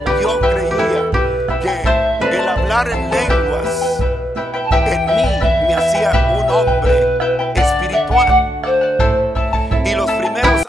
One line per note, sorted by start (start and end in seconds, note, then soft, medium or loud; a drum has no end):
0.00 0.39 D3 medium
0.00 0.17 E4 medium
0.00 0.18 A4 medium
0.00 0.76 B4 medium
0.05 0.35 B3 soft
0.05 0.35 D4 soft
0.05 0.70 G4 medium
0.05 0.35 G4 soft
0.05 0.69 B4 medium
0.05 0.24 B4 soft
0.05 0.25 D5 medium
0.05 0.24 G5 soft
0.05 0.23 B5 soft
0.05 bombo rim soft
0.05 bombo low soft
0.25 0.42 B4 soft
0.25 0.43 D5 soft
0.25 0.42 B5 soft
0.41 1.11 E2 medium
0.41 0.77 E4 medium
0.41 0.78 G4 medium
0.41 0.78 B4 medium
0.41 0.77 E5 medium
0.41 0.78 G5 medium
0.41 bombo low medium
0.70 1.14 G4 soft
0.70 0.78 B4 medium
0.77 1.34 B3 soft
0.77 1.35 E4 soft
0.77 0.96 E4 medium
0.77 3.06 E4 medium
0.77 1.35 G4 soft
0.77 1.12 A4 medium
0.77 0.96 B4 medium
0.77 0.96 E5 soft
0.77 0.95 G5 medium
0.96 1.13 E4 soft
0.96 1.14 B4 soft
0.96 1.13 G5 soft
1.12 1.82 B2 medium
1.12 1.49 E4 soft
1.12 3.18 G4 medium
1.12 1.63 B4 medium
1.12 1.49 B4 soft
1.12 1.48 E5 soft
1.12 1.50 G5 soft
1.12 bombo low medium
1.48 1.77 B3 soft
1.48 1.77 E4 soft
1.48 1.68 E4 soft
1.48 1.78 G4 medium
1.48 1.67 B4 soft
1.48 1.67 E5 soft
1.48 1.66 G5 soft
1.48 bombo rim soft
1.48 bombo low soft
1.67 1.85 E4 soft
1.67 1.85 B4 soft
1.67 1.85 G5 soft
1.84 2.54 A2 medium
1.84 2.21 E4 medium
1.84 2.21 A4 medium
1.84 2.21 C5 medium
1.84 2.27 C5 medium
1.84 2.23 E5 medium
1.84 2.20 E5 medium
1.84 2.21 A5 medium
1.84 bombo low medium
2.19 2.77 C4 soft
2.19 2.78 E4 soft
2.19 2.39 E4 soft
2.19 2.78 A4 soft
2.19 3.21 B4 medium
2.19 2.39 C5 soft
2.19 2.83 D5 medium
2.19 2.39 E5 medium
2.19 2.38 A5 medium
2.39 2.56 E4 soft
2.39 2.56 C5 soft
2.39 2.56 A5 soft
2.56 3.25 E2 medium
2.56 2.92 E4 soft
2.56 2.93 C5 soft
2.56 2.91 E5 soft
2.56 2.93 A5 soft
2.56 bombo low medium
2.92 3.21 C4 soft
2.92 3.21 E4 soft
2.92 3.11 E4 soft
2.92 3.21 A4 soft
2.92 3.11 C5 soft
2.92 3.10 E5 medium
2.92 3.10 A5 medium
2.92 bombo rim soft
2.92 bombo low soft
3.11 3.29 E4 soft
3.11 3.18 A4 medium
3.11 3.16 C5 medium
3.11 3.29 C5 soft
3.11 3.29 A5 soft
3.21 4.99 B4 soft
3.21 3.30 D5 soft
3.28 3.98 E2 medium
3.28 3.63 E4 medium
3.28 3.64 G4 medium
3.28 5.34 G4 medium
3.28 4.36 B4 medium
3.28 3.64 B4 medium
3.28 3.63 E5 medium
3.28 3.65 G5 medium
3.28 bombo low medium
3.63 4.21 B3 soft
3.63 4.21 E4 soft
3.63 3.82 E4 medium
3.63 4.21 G4 soft
3.63 3.81 B4 medium
3.63 3.82 E5 soft
3.63 3.80 G5 medium
3.81 4.00 E4 soft
3.81 4.00 B4 soft
3.81 3.99 G5 soft
3.99 4.69 B2 medium
3.99 4.36 E4 soft
3.99 4.36 B4 soft
3.99 4.35 E5 soft
3.99 4.36 G5 soft
3.99 bombo low medium
4.35 4.64 B3 soft
4.35 4.64 E4 soft
4.35 4.54 E4 medium
4.35 4.64 G4 soft
4.35 4.53 B4 medium
4.35 4.54 E5 medium
4.35 4.52 G5 medium
4.54 4.71 E4 soft
4.54 4.71 B4 soft
4.54 4.71 G5 medium
4.64 4.73 A5 medium
4.71 6.10 E2 medium
4.71 5.06 E4 medium
4.71 5.07 G4 medium
4.71 5.07 B4 medium
4.71 5.06 E5 medium
4.71 5.08 G5 loud
4.71 5.07 G5 loud
4.71 bombo low medium
5.07 5.24 E4 medium
5.07 5.23 B4 medium
5.07 5.24 E5 loud
5.07 5.25 E5 medium
5.07 5.22 G5 medium
5.23 5.40 E4 soft
5.23 5.40 B4 medium
5.23 5.43 D5 medium
5.23 5.41 G5 medium
5.23 bombo low medium
5.41 6.12 B3 soft
5.41 5.76 E4 medium
5.41 6.12 E4 soft
5.41 6.12 G4 medium
5.41 5.76 B4 medium
5.41 5.75 E5 medium
5.41 5.78 E5 medium
5.41 5.77 G5 medium
5.41 bombo low medium
5.76 5.95 E4 medium
5.76 5.94 B4 medium
5.76 5.95 E5 medium
5.76 6.12 E5 medium
5.76 5.94 G5 medium
5.76 bombo rim medium
5.95 6.12 E4 soft
5.95 6.13 B4 soft
5.95 6.13 G5 medium
6.13 7.53 B2 medium
6.13 6.48 E4 medium
6.13 6.49 G4 medium
6.13 6.48 B4 loud
6.13 6.47 E5 medium
6.13 6.49 G5 medium
6.13 bombo low medium
6.48 6.67 E4 medium
6.48 6.67 B4 medium
6.48 6.83 B4 medium
6.48 6.67 E5 soft
6.48 6.66 G5 medium
6.67 6.84 E4 soft
6.67 6.85 B4 medium
6.67 6.85 G5 medium
6.67 bombo low medium
6.84 7.55 B3 soft
6.84 7.20 E4 medium
6.84 7.55 E4 medium
6.84 7.55 G4 medium
6.84 7.35 B4 medium
6.84 7.20 B4 medium
6.84 7.19 E5 soft
6.84 7.20 G5 medium
6.84 bombo low medium
7.20 7.39 E4 medium
7.20 7.39 B4 medium
7.20 7.39 E5 medium
7.20 7.38 G5 medium
7.20 bombo rim medium
7.39 7.58 E4 soft
7.39 7.56 B4 soft
7.39 7.57 G5 medium
7.56 8.96 D3 medium
7.56 7.91 A4 medium
7.56 7.90 D5 medium
7.56 7.92 D5 medium
7.56 7.92 F#5 medium
7.56 bombo low medium
7.92 8.10 A4 medium
7.92 8.11 D5 medium
7.92 7.99 E5 medium
7.92 8.10 F#5 medium
8.10 8.27 D5 soft
8.10 8.28 F#5 medium
8.10 bombo low medium
8.28 8.98 A3 soft
8.28 8.98 D4 soft
8.28 8.98 F#4 medium
8.28 8.62 A4 soft
8.28 8.62 D5 medium
8.28 8.36 F#5 medium
8.28 8.63 F#5 medium
8.28 bombo low medium
8.63 8.82 A4 medium
8.63 9.32 C5 medium
8.63 8.82 D5 medium
8.63 8.80 F#5 medium
8.63 bombo rim medium
8.81 9.00 D5 soft
8.81 8.99 F#5 medium
8.99 10.39 A2 medium
8.99 9.35 E4 medium
8.99 9.35 A4 medium
8.99 9.35 C5 medium
8.99 9.34 E5 medium
8.99 9.35 A5 loud
8.99 bombo low medium
9.35 9.53 E4 medium
9.35 9.53 A4 medium
9.35 9.53 E5 medium
9.35 9.52 A5 medium
9.35 bombo low medium
9.53 9.70 E4 soft
9.53 9.71 A4 medium
9.53 9.71 A5 medium
9.53 bombo low medium
9.71 10.40 A3 soft
9.71 10.41 C4 soft
9.71 10.07 E4 medium
9.71 10.41 E4 medium
9.71 10.07 A4 medium
9.71 10.06 E5 medium
9.71 10.08 A5 medium
9.71 bombo low medium
10.07 10.25 E4 medium
10.07 10.25 A4 medium
10.07 10.25 E5 medium
10.07 10.24 A5 medium
10.25 10.42 E4 soft
10.25 10.43 A4 soft
10.25 10.43 A5 medium
10.43 10.63 E2 medium
10.43 10.63 E4 medium
10.43 10.63 E4 loud
10.43 10.63 G4 medium
10.43 10.63 B4 medium
10.43 10.63 E5 medium
10.43 10.63 G5 medium
10.43 10.63 G5 loud
10.43 bombo low medium